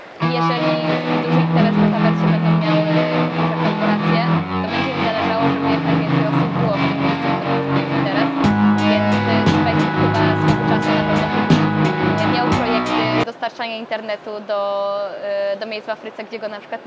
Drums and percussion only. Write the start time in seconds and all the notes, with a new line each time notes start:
8.44 kick, closed hi-hat
8.78 closed hi-hat
9.12 closed hi-hat
9.46 snare, closed hi-hat
9.79 closed hi-hat
10.14 closed hi-hat
10.48 kick, closed hi-hat
10.82 closed hi-hat
11.16 closed hi-hat
11.50 snare, closed hi-hat
11.85 closed hi-hat
12.18 closed hi-hat
12.52 kick, closed hi-hat
12.86 closed hi-hat
13.20 closed hi-hat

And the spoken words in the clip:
jeżeli duży interes w metaversie będą miały duże korporacje, to będzie im zależało, żeby jak najwięcej osób było w tym miejscu, w którym one mają interes. Więc z Facebook chyba swego czasu, na pewno Google, e, miał projekty dostarczania internetu do, e, do miejsc w Afryce, gdzie go na przykład